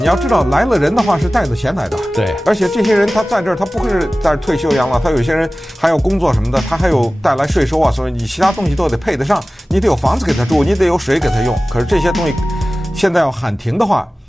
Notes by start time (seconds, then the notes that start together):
0.06 A#1 F4, closed hi-hat
0.11 closed hi-hat
0.17 closed hi-hat
0.28 F#4, closed hi-hat
0.40 A#1, closed hi-hat
0.52 closed hi-hat
0.75 G#4, closed hi-hat
0.87 D2, closed hi-hat
0.99 snare, closed hi-hat
1.04 A#1
1.10 closed hi-hat
1.22 A#1, closed hi-hat
1.33 closed hi-hat
1.45 closed hi-hat
1.80 closed hi-hat
1.86 closed hi-hat
1.92 G#4, closed hi-hat
1.97 closed hi-hat
2.03 closed hi-hat
2.15 A#4, closed hi-hat
2.27 closed hi-hat
2.38 closed hi-hat
2.46 closed hi-hat
2.54 closed hi-hat
2.61 A#4, open hi-hat
2.73 closed hi-hat
2.85 snare, closed hi-hat
2.96 closed hi-hat
3.08 B4, snare, closed hi-hat
3.19 closed hi-hat
3.31 closed hi-hat
3.66 closed hi-hat
3.72 closed hi-hat
3.77 D#1 F#4, closed hi-hat
3.83 closed hi-hat
3.89 closed hi-hat
4.01 G#4, closed hi-hat
4.13 D#1, closed hi-hat
4.24 closed hi-hat
4.47 A#4, closed hi-hat
4.59 D#2, closed hi-hat
4.71 snare, closed hi-hat
4.82 closed hi-hat
4.94 D#1, closed hi-hat
5.05 closed hi-hat
5.17 closed hi-hat
5.52 closed hi-hat
5.58 closed hi-hat
5.64 closed hi-hat
5.69 closed hi-hat
5.75 closed hi-hat
5.87 closed hi-hat
5.99 G#1, closed hi-hat
6.10 closed hi-hat
6.33 G#1, closed hi-hat
6.45 closed hi-hat
6.57 snare, closed hi-hat
6.68 closed hi-hat
6.80 G#1, closed hi-hat
6.92 G#2, closed hi-hat
7.03 closed hi-hat
7.38 closed hi-hat
7.44 closed hi-hat
7.50 A#1, closed hi-hat
7.56 closed hi-hat
7.61 closed hi-hat
7.73 closed hi-hat
7.85 A#1, closed hi-hat
7.96 closed hi-hat
8.19 closed hi-hat
8.31 D2, closed hi-hat
8.43 snare, closed hi-hat
8.49 A#1
8.54 closed hi-hat
8.66 A#1, closed hi-hat
8.77 closed hi-hat
8.89 closed hi-hat
9.24 closed hi-hat
9.30 closed hi-hat
9.36 closed hi-hat
9.42 closed hi-hat
9.47 closed hi-hat
9.59 closed hi-hat
9.71 C#2, closed hi-hat
9.82 closed hi-hat
9.90 closed hi-hat
9.98 closed hi-hat
10.05 C#2, open hi-hat
10.17 closed hi-hat
10.29 snare, closed hi-hat
10.40 G#2, closed hi-hat
10.52 C#2, snare, closed hi-hat
10.64 C#2, closed hi-hat
10.75 closed hi-hat
11.10 closed hi-hat
11.16 closed hi-hat
11.21 D#1 D#3 F#3 A#3 F#4 F#5, closed hi-hat, crash
11.28 closed hi-hat
11.34 closed hi-hat
11.45 G#5, closed hi-hat
11.57 D#1, closed hi-hat
11.68 closed hi-hat
11.80 D#2, closed hi-hat
11.91 D#1 A#5, closed hi-hat
12.15 snare, closed hi-hat
12.26 closed hi-hat
12.38 D#1, closed hi-hat
12.50 closed hi-hat
12.61 D#1, closed hi-hat
12.73 closed hi-hat
12.84 closed hi-hat